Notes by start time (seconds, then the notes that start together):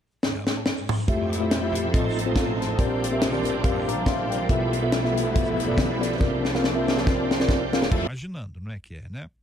0.23 snare
0.47 snare
0.66 snare
0.89 mid tom
1.07 F2 F3 G3 A3 C4 E4 F4 G4 E5, kick, closed hi-hat
1.33 closed hi-hat
1.40 A3 F4 G4 E5
1.51 snare, closed hi-hat
1.61 A3 F4 G4 E5
1.75 closed hi-hat
1.93 A1 A2 A3 C4 D#4 F4 A4 D#5, kick, closed hi-hat
2.19 closed hi-hat
2.26 C4 F4 A4 C5
2.35 A4 F5, kick, snare, closed hi-hat
2.60 C5 A5, snare, closed hi-hat
2.78 A#1 A#2 G3 A#3 C4 D4 G4 A#4 D5, kick, closed hi-hat
3.04 closed hi-hat
3.11 C4 G4 A#4 E5
3.22 snare, closed hi-hat
3.33 C4 G4 A#4 D5, snare
3.45 closed hi-hat
3.63 C4 G4 A#4 F5, kick, closed hi-hat
3.88 F5 A#5 D6, closed hi-hat
4.06 E5 F5 C6, kick, snare, closed hi-hat
4.30 A#4 G5, closed hi-hat
4.48 B1 B2 F3 A3 B3 E4 F4 G4 A4 E5, kick, closed hi-hat
4.73 closed hi-hat
4.82 B3 F4 A4 E5
4.92 snare, closed hi-hat
5.04 B3 F4 A4 E5, snare
5.17 closed hi-hat
5.33 B3 F4 A4 E5, kick, closed hi-hat
5.60 closed hi-hat
5.67 B3 F4 A4 D5
5.78 kick, snare, closed hi-hat
6.00 B3 F4 A4 D5, snare, closed hi-hat
6.19 C2 C3 A#3 C4 D4 F4 A#4 D5, kick, snare
6.45 snare
6.54 C4 F4 A#4 F5, snare
6.64 snare
6.75 C4 F4 A#4 E5
6.88 snare
6.97 snare
7.05 C4 F4 A#4 D5, kick, snare
7.31 snare
7.40 C4 F4 A#4 D5, snare
7.49 kick, snare
7.72 C4 F4 A#4 F5, snare
7.82 snare
7.90 F2 F3 A3 E4 F4 G4 A4 D5 E5, kick, crash